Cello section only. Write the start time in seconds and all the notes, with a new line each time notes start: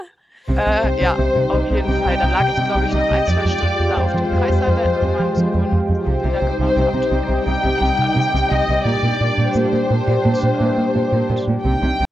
0.48 C3
0.66 C3
0.83 C3
1.01 C3
1.18 C3
1.35 C3
1.53 C3
1.70 C3
1.88 C3
2.05 C3
2.23 C3
2.57 C3
2.75 C3
2.93 C3
3.10 C3
3.28 F2
3.45 F2
3.63 F2
3.80 F2
3.98 F2
4.14 F2
4.32 F2
4.49 F2
4.67 F2
4.84 F2
5.01 F2
5.36 F2
5.54 F2
5.72 F2
5.89 F2
6.06 C3
6.25 C3
6.42 C3
6.59 C3
6.77 C3
6.94 C3
7.11 C3
7.29 C3
7.47 C3
7.64 C3
7.81 C3
8.16 C3
8.34 C3
8.51 C3
8.69 C3
8.86 A#2
9.04 A#2
9.21 A#2
9.38 A#2
9.56 A#2
9.73 A#2
9.91 A#2
10.07 A#2
10.25 A#2
10.43 A#2
10.60 A#2
10.95 A#2
11.13 A#2
11.30 A#2
11.48 A#2
11.65 C3
11.83 C3
12.00 C3